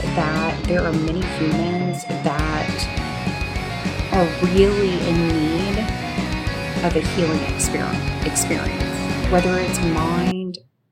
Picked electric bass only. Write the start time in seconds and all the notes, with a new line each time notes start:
0.05 C#2
0.19 C#2
0.34 C#2
0.49 C#2
0.65 C#2
0.79 C#2
0.92 C#2
1.08 C#2
1.23 C#2
1.36 C#2
1.52 C#2
1.65 G#2
2.39 F#1
2.53 A#1
2.68 F#1
2.98 D#2
3.11 B1
3.25 F#1
3.41 F#1
3.56 F#1
3.69 A#1
3.83 F#1
4.14 D#2
4.28 B1
4.42 A#1
4.58 B1
4.71 B1
4.86 D#2
5.00 B1
5.30 G#1
5.44 D#2
5.58 B1
5.74 B1
5.89 B1
6.01 D#2
6.17 B1
6.47 G#1
6.61 D#2
6.75 B1
6.91 F1
7.05 F#1
7.18 A#1
7.33 F#1
7.64 D#2
7.78 B1
7.92 F#1
8.08 F#1
8.22 F#1
8.35 A#1
8.50 F#1
8.81 D#2
8.94 B1
9.09 F#1
9.24 B1
9.38 B1
9.53 D#2
9.67 B1
9.98 G#1
10.12 D#2
10.26 B1